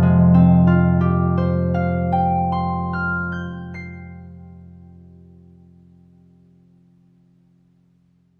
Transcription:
0.00 3.43 F2 soft
0.00 3.72 C3 soft
0.00 4.00 F3 soft
0.00 4.29 G#3 soft
0.00 0.67 F4 soft
0.00 0.16 G4 medium
0.34 4.60 C4 soft
0.67 4.93 F4 soft
1.01 5.27 G4 soft
1.38 5.64 C5 soft
1.74 6.00 F5 soft
2.12 6.24 G5 soft
2.52 6.24 C6 soft
2.93 6.25 F6 soft
3.32 6.24 G6 soft
3.74 6.23 C7 soft

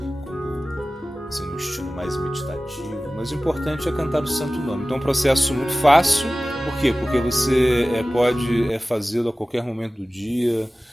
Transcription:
0.00 0.23 C#2 medium
0.00 0.16 C#4 medium
0.26 0.74 C#2 medium
0.26 0.56 F#4 medium
0.26 0.66 G#4 medium
0.65 0.77 A#4 medium
0.77 1.25 G#1 medium
0.77 0.92 G#4 medium
0.77 1.17 B4 medium
1.02 1.32 F4 medium
1.16 1.28 G#4 medium
1.27 1.99 C#2 medium
1.27 1.68 G#4 medium
1.53 1.68 F#4 medium
1.67 1.80 A#4 medium
1.78 1.93 C#4 medium
1.78 2.03 B4 medium
2.02 2.50 C#2 medium
2.02 2.32 F#4 medium
2.02 2.42 G#4 medium
2.41 2.56 C#5 medium
2.52 3.01 G#1 medium
2.52 2.68 G#4 medium
2.52 2.93 B4 medium
2.78 3.08 F4 medium
2.92 3.07 C#5 medium
3.03 3.75 C#2 medium
3.03 3.44 B4 medium
3.29 3.44 F#4 medium
3.42 3.54 G#4 medium
3.54 3.69 C#4 medium
3.54 3.79 A#4 medium
3.78 4.27 C#2 medium
3.78 5.01 B3 medium
3.78 4.09 F#4 medium
3.78 4.30 G#4 medium
4.28 4.77 D#2 medium
4.28 4.68 D#4 medium
4.28 4.44 G#4 medium
4.54 4.84 F4 medium
4.67 4.81 F#4 medium
4.80 5.51 C#2 medium
4.80 5.20 G#4 medium
5.05 7.33 C#4 loud
5.05 5.20 F#4 medium
5.19 5.32 F#4 medium
5.29 5.45 C#4 medium
5.29 5.55 F4 medium
5.55 6.03 C#2 medium
5.55 5.94 D#4 medium
5.55 5.85 F#4 medium
5.93 6.08 C#4 medium
6.06 6.53 D#2 medium
6.06 6.45 D#4 medium
6.06 6.21 G#4 medium
6.31 6.61 F4 medium
6.43 6.57 A#4 medium
6.55 7.27 C#2 medium
6.55 6.93 B4 medium
6.81 6.96 F#4 medium
7.06 7.21 C#4 medium
7.06 7.17 D#5 medium
7.31 7.79 C#2 medium
7.31 8.70 B3 loud
7.31 7.61 F#4 medium
7.31 7.71 G#4 medium
7.70 7.82 A#4 medium
7.82 7.97 G#4 medium
7.82 8.17 B4 medium
8.07 8.37 F4 medium
8.21 8.33 G#4 medium
8.32 8.70 C#2 medium
8.32 8.70 F#4 medium
8.57 8.70 F#4 medium

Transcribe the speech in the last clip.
como assim, num estilo mais meditativo, mas o importante é cantar o santo nome. Então é um processo muito fácil, por quê? Porque você é, pode é, fazê-lo a qualquer momento do dia,